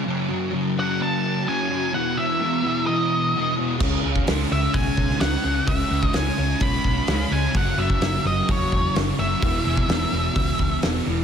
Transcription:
0.04 F#2 C#3 F#3
0.29 C#3 F#3
0.52 F#2 C#3 F#3
0.77 C#3 F#3 F#5
1.02 A5
1.46 F#2 C#3 F#3 G#5
1.70 C#3 F#3
1.93 E2 B2 E3 F#5
2.16 B2 E3 E5
2.40 E2 B2 E3
2.63 B2 E3
2.87 D#5
3.34 E2 B2 E3
3.56 B2 E3
3.80 C#2 C#3 G#3 C#4, kick, crash
4.03 C#2 G#3 C#4
4.16 kick
4.25 C#2 C#3 G#3 C#4, snare, open hi-hat
4.49 C#2 G#3 C#4 E5
4.74 B1 G#5, kick, open hi-hat
4.97 B1, kick
5.10 snare
5.20 C#2 C#3 G#3 C#4 F#5, snare, open hi-hat
5.44 C#2 G#3 C#4
5.67 C#2 C#3 G#3 C#4 E5, kick, open hi-hat
5.90 C#2 G#3 C#4
6.03 D#5, kick
6.13 C#2 C#3 G#3 C#4 G#5, snare, open hi-hat
6.38 C#2 G#3 C#4
6.60 B1 B5, kick, open hi-hat
6.84 B1, kick
7.07 C#2 C#3 G#3 C#4, snare, open hi-hat
7.31 C#2 G#3 C#4 G#5
7.53 F#1 F#2 C#3 F#3, kick, open hi-hat
7.57 F#5
7.77 F#1 C#3 F#3 E5
7.90 kick
8.00 F#1 F#2 C#3 F#3, snare, open hi-hat
8.25 F#1 C#3 F#3 D#5
8.49 E1 C#5, kick, open hi-hat
8.72 E1, kick
8.94 F#1 F#2 C#3 F#3, snare, open hi-hat
9.17 F#1 C#3 F#3 E5
9.41 E1 E2 B2 E3, kick, open hi-hat
9.65 E1 B2 E3
9.77 kick
9.87 E1 E2 B2 E3, snare, open hi-hat
10.12 E1 B2 E3
10.36 C#2, kick, open hi-hat
10.59 C#2, kick
10.82 E1 E2 B2 E3, snare, open hi-hat
11.07 E1 B2 E3

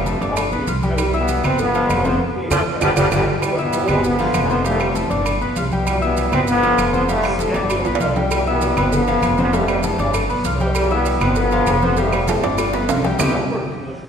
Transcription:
Already playing: F1 C3
0.06 G2 A2 E3 A3 A4 A5, cowbell, high conga, maracas
0.21 G1 D4 D5 D6, high conga, low agogo, maracas
0.37 cowbell, high conga, low agogo, claves, maracas
0.52 B1 B3 B4 B5, high conga, maracas
0.67 C2 F4 F5 F6, cowbell, high conga, low agogo, maracas
0.82 G3 G4 G5, cowbell, high conga, maracas
0.98 B2 E3 G3, cowbell, high conga, low agogo, claves, maracas
1.13 E3 G3 B3 E4 E5 E6, high conga, maracas
1.28 cowbell, high conga, low agogo, maracas
1.44 G1 B3 C4 B4 B5, cowbell, high conga, low conga, low agogo, claves, maracas
1.58 D3 F3 B3, cowbell, high conga, maracas
1.74 F3 F4 F5, low agogo, maracas
1.90 F1, cowbell, high conga, low agogo, claves, maracas
2.05 B3 C4 C5 C6, cowbell, high conga, maracas
2.50 F2 E3 F3 A3 F4 A4 C5, cowbell, low conga, high timbale, claves, maracas
2.81 G1 D3 F3 G3 G4 B4 D5, cowbell, low conga, high timbale, claves, maracas
2.96 G1 D3 F3 G3 G4 B4 D5, cowbell, low conga, high timbale, claves, maracas
3.12 G1 D3 F3 G3 G4 B4 D5, cowbell, low conga, high timbale, claves, maracas
3.42 B2 E3 G3, high conga, low agogo, claves, maracas
3.58 E3 G3 B3 E4 E5 E6, high conga, maracas
3.73 high conga, low agogo, maracas
3.88 G1 B3 C4 B4 B5, high conga, low conga, low agogo, claves, maracas
4.04 D3 F3 B3, high conga, low conga, maracas
4.19 F3 F4 F5, high conga, low agogo, maracas
4.34 F1, high conga, low timbale, low agogo, claves, maracas
4.50 B3 C4 C5 C6, high conga, maracas
4.64 C3 E3 G3 A3 G4 F5, high conga, low agogo, maracas
4.80 G3, high conga, low agogo, claves, maracas
4.95 G2 A2 E3 A3 A4 A5, high conga, maracas
5.10 G1 D4 D5 D6, high conga, low agogo, maracas
5.26 high conga, low agogo, claves, maracas
5.41 B1 B3 B4 B5, high conga, maracas
5.56 C2 F4 F5 F6, high conga, low agogo, maracas
5.72 G3 G4 G5, high conga, maracas
5.87 B2 E3 G3, high conga, low agogo, claves, maracas
6.01 E3 G3 B3 E4 E5 E6, maracas
6.17 high conga, low agogo, maracas
6.32 G1 B3 C4 B4 B5, high conga, low conga, low agogo, claves, maracas
6.47 D3 F3 B3, high conga, maracas
6.62 F3 F4 F5, high conga, low agogo, maracas
6.78 F1, high conga, low agogo, claves, maracas
6.93 B3 C4 C5 C6, high conga, maracas
7.08 C3 E3 G3 A3 G4 F5, high conga, low agogo, maracas
7.24 G3, high conga, low agogo, claves, maracas
7.39 G2 A2 E3 A3 A4 A5, high conga, maracas
7.54 G1 D4 D5 D6, high conga, low agogo, maracas
7.70 high conga, low agogo, claves, maracas
7.85 B1 B3 B4 B5, high conga, high timbale, maracas
7.95 high timbale
8.00 C2 F4 F5 F6, high conga, low agogo, maracas
8.16 G3 G4 G5, high conga, low timbale, maracas
8.31 B2 E3 G3, cowbell, low agogo, claves, maracas
8.46 E3 G3 B3 E4 E5 E6, high conga, maracas
8.61 cowbell, high conga, low agogo, maracas
8.76 G1 B3 C4 B4 B5, cowbell, high conga, low conga, low agogo, claves, maracas
8.92 D3 F3 B3, cowbell, high conga, low conga, maracas
9.08 F3 F4 F5, high conga, low agogo, maracas
9.22 F1, cowbell, high conga, low agogo, claves, maracas
9.38 B3 C4 C5 C6, cowbell, high conga, maracas
9.53 C3 E3 G3 A3 G4 F5, cowbell, high conga, low agogo, maracas
9.68 G3, high conga, low agogo, claves, maracas
9.83 G2 A2 E3 A3 A4 A5, cowbell, high conga, maracas
9.98 G1 D4 D5 D6, high conga, low agogo, maracas
10.14 cowbell, high conga, low agogo, claves, maracas
10.29 B1 B3 B4 B5, high conga, maracas
10.44 C2 F4 F5 F6, cowbell, high conga, low agogo, maracas
10.60 G3 G4 G5, cowbell, high conga, maracas
10.75 B2 E3 G3, cowbell, low agogo, claves, maracas
10.90 E3 G3 B3 E4 E5 E6, high conga, maracas
11.05 cowbell, high conga, low agogo, maracas
11.21 G1 B3 C4 B4 B5, cowbell, high conga, low conga, low agogo, claves, maracas
11.35 D3 F3 B3, cowbell, high conga, maracas
11.51 F3 F4 F5, high conga, low agogo, maracas
11.66 F1, cowbell, high conga, low agogo, claves, maracas
11.82 B3 C4 C5 C6, cowbell, high conga, maracas
11.97 C3 E3 G3 G4 F5, cowbell, high conga, low agogo, maracas
12.01 A3
12.12 G3, high conga, low agogo, claves, maracas
12.28 E3 A3 C4 A4 A5, cowbell, high conga, high timbale, maracas
12.43 G1 D4 D5 D6, high conga, high timbale, low agogo, maracas
12.58 cowbell, high bongo, high conga, low agogo, claves, maracas
12.73 B3 B4 B5, high bongo, high conga, low timbale, maracas
12.89 C2 F4 F5 F6, cowbell, high conga, low timbale, low agogo, maracas
13.04 G3 G4 G5, cowbell, low bongo, high conga, low timbale, maracas
13.19 C2 C3 G3 B3 C4 E4 G4, low bongo, low conga, low timbale, claves, maracas

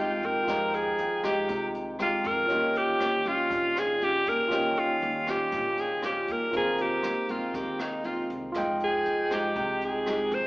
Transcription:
Already playing: C2 C3 D#3 G#3 D#4 F4 G4 D#5 G5
0.00 F4
0.22 F2 A#4, kick, closed hi-hat
0.44 F2 F3 G#3 D#4 F4 D#5, kick, cross-stick, closed hi-hat
0.48 G4 A#5
0.74 G#4, closed hi-hat
0.98 F2, closed hi-hat
1.23 G#3 D#4 G4, kick, cross-stick, closed hi-hat
1.48 C2 C3, kick, closed hi-hat
1.74 closed hi-hat
1.99 G#3 D#4 F4 G4, cross-stick, closed hi-hat
2.24 F2 A#4, kick, closed hi-hat
2.46 D#2 D#3 G3 C#4 F4 C#5, kick, closed hi-hat
2.50 F4 G4 D#5 G5
2.75 G4, closed hi-hat
3.00 D#2, cross-stick, closed hi-hat
3.25 C#4 F4 G4, kick, closed hi-hat
3.50 A#1 A#2, kick, closed hi-hat
3.76 G#4, cross-stick, closed hi-hat
4.01 C#4 F4 G4, closed hi-hat
4.26 D#2 A#4, kick, closed hi-hat
4.48 D#2 D#3 C#4 F4 C#5, kick, cross-stick, closed hi-hat
4.52 F4 G4 D#5 G5
4.76 F4, closed hi-hat
5.02 D#2, closed hi-hat
5.27 C#4 F4 G4, kick, cross-stick, closed hi-hat
5.52 A#1 A#2, kick, closed hi-hat
5.77 G#4, closed hi-hat
6.02 C#4 F4 G4, cross-stick, closed hi-hat
6.28 D#2, kick, closed hi-hat
6.32 A#4
6.51 D#2 C3 D#3 G#3 A#3 C4 F4 A#4 C5, kick, closed hi-hat
6.57 G#4 A#5
6.78 G4, closed hi-hat
7.03 D#2, cross-stick, closed hi-hat
7.29 A#3 C4 F4, kick, closed hi-hat
7.54 D#2 D#3 G4, kick, closed hi-hat
7.79 D#4, cross-stick, closed hi-hat
8.04 A#3 C4 F4, closed hi-hat
8.30 C2, kick, closed hi-hat
8.52 F2 F3 G#3 D#4 F4 G5, kick, cross-stick, closed hi-hat
8.56 F3 D#4 D#5 G5
8.80 G#4, closed hi-hat
9.05 F2, closed hi-hat
9.30 G#3 D#4 G4, kick, cross-stick, closed hi-hat
9.56 C2 C3, kick, closed hi-hat
9.81 G#4, closed hi-hat
10.06 G#3 D#4 G4, cross-stick, closed hi-hat
10.31 F2 C5, kick, closed hi-hat

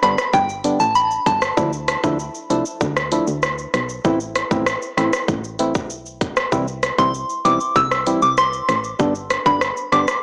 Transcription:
Already playing: downlifter
0.02 G1 D3 G3 B3 D4 B5, cross-stick, closed hi-hat, shaker
0.18 cross-stick, shaker
0.33 G1 G5, kick, shaker
0.49 shaker
0.64 D3 G3 B3 D4, closed hi-hat, shaker
0.80 A1 A5, shaker
0.95 B5, shaker
1.11 shaker
1.26 G1 A5, kick, closed hi-hat, shaker
1.42 cross-stick, shaker
1.57 D2 F3 A3 D4 E4, kick, shaker
1.73 shaker
1.88 cross-stick, closed hi-hat, shaker
2.03 D2 F3 A3 D4 E4, kick, shaker
2.19 shaker
2.35 shaker
2.50 C2 F3 A3 D4 E4, closed hi-hat, shaker
2.65 shaker
2.81 D2, kick, shaker
2.97 cross-stick, shaker
3.12 F3 A3 D4 E4, closed hi-hat, shaker
3.27 D2, shaker
3.43 cross-stick, shaker
3.58 shaker
3.74 B1, cross-stick, closed hi-hat, shaker
3.89 shaker
4.05 A1 E3 A3 C4 E4, kick, shaker
4.20 shaker
4.35 cross-stick, closed hi-hat, shaker
4.51 A1 E3 A3 C4 E4, kick, shaker
4.66 cross-stick, shaker
4.82 shaker
4.97 A1 E3 A3 C4 E4, cross-stick, closed hi-hat, shaker
5.13 cross-stick, shaker
5.28 A1, kick, shaker
5.44 shaker
5.59 E3 A3 C4 E4, closed hi-hat, shaker
5.75 B1, kick, shaker
5.90 shaker
6.06 shaker
6.21 A1, kick, closed hi-hat, shaker
6.37 cross-stick, shaker
6.52 C2 E3 G3 C4 E4, kick, shaker
6.68 shaker
6.83 cross-stick, closed hi-hat, shaker
6.98 C2 E3 G3 C4 E4 C6, kick, shaker
7.14 shaker
7.30 shaker
7.45 B1 E3 G3 C4 E4 D6, closed hi-hat, shaker
7.60 shaker
7.76 C2 E6, kick, shaker
7.91 cross-stick, shaker
8.06 E3 G3 C4 E4, closed hi-hat, shaker
8.22 C2 D6, shaker
8.37 C6, cross-stick, shaker
8.53 shaker
8.69 A1, cross-stick, closed hi-hat, shaker
8.84 shaker
8.99 G1 D3 G3 B3 D4, kick, shaker
9.15 shaker
9.30 cross-stick, closed hi-hat, shaker
9.46 G1 D3 G3 B3 D4 B5, kick, shaker
9.61 cross-stick, shaker
9.77 shaker
9.92 G1 D3 G3 B3 D4 D6, cross-stick, closed hi-hat, shaker
10.08 cross-stick, shaker

